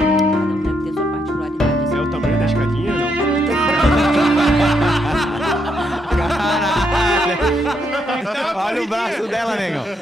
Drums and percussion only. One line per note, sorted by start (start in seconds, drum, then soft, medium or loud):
0.33 frame drum soft
1.60 frame drum medium
2.55 frame drum soft
3.19 frame drum soft
3.83 frame drum medium
4.81 frame drum soft
5.46 frame drum soft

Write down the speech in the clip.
cada um deve ter a sua particularidade. assim. É o tamanho da pra- escadinha, não? Caralho! Olha o braço dela, negão.